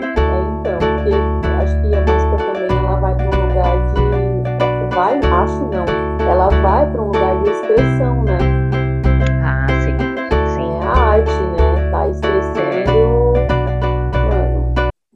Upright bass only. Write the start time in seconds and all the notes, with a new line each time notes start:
0.17 D2
0.80 D2
1.44 D2
2.70 B1
3.33 B1
3.97 B1
5.23 D2
5.88 D2
6.50 D2
7.77 C2
8.40 C2
9.03 C2
10.31 D2
10.94 D2
11.58 D2
12.86 B1
13.50 B1
14.13 B1